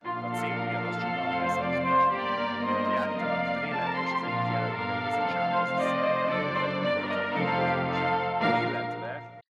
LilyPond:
<<
  \new Staff \with { instrumentName = "Violin section" } { \time 2/4 \key bes \major \tempo 4 = 115 f''2~ | f''2 | d''4 ees''4 | f''4 a''8 c'''8 |
f''4 f''4 | f''4 ees''4 | d''4 d''8 ees''8 | f''4 f''8 r8 |
f''8 r4. | }
  \new Staff \with { instrumentName = "Violin section" } { \time 2/4 \key bes \major f'8 a'8 bes'8 a'8~ | a'8 c''8 d''8 c''8 | g'8 bes'8 c''8 bes'8 | d''4~ d''16 bes'16 a'16 g'16 |
f'8 a'8 bes'8 a'8~ | a'8 c''8 d''8 c''8 | a'8 c''8 d''8 bes'8 | a'8 g'8 a'4 |
bes'8 r4. | }
  \new Staff \with { instrumentName = "Viola section" } { \time 2/4 \key bes \major << { f'2~ | f'2 | bes'2 | bes'4 a'8 r8 |
bes'4 bes'4 | c''2 | c''4 bes'4 | c''4 c''8 r8 |
bes'8 r4. | } \\ { d'2 | c'2 | bes2 | bes4 c'8 r8 |
d'4 d'4 | c'2 | d'4 d'4 | ees'4 ees'8 r8 |
d'8 r4. | } >> }
  \new Staff \with { instrumentName = "Cello section" } { \clef bass \time 2/4 \key bes \major bes,2 | f,2 | g,2 | f,4 f,8 r8 |
bes,4 g,4 | f,2 | fis,4 g,4 | f,4. r8 |
bes,8 r4. | }
  \new Staff \with { instrumentName = "Double bass section" } { \clef bass \time 2/4 \key bes \major bes,,2 | f,,2 | g,,2 | f,,4 f,,8 r8 |
bes,,4 g,,4 | f,,2 | fis,,4 g,,4 | f,,4. r8 |
bes,,8 r4. | }
>>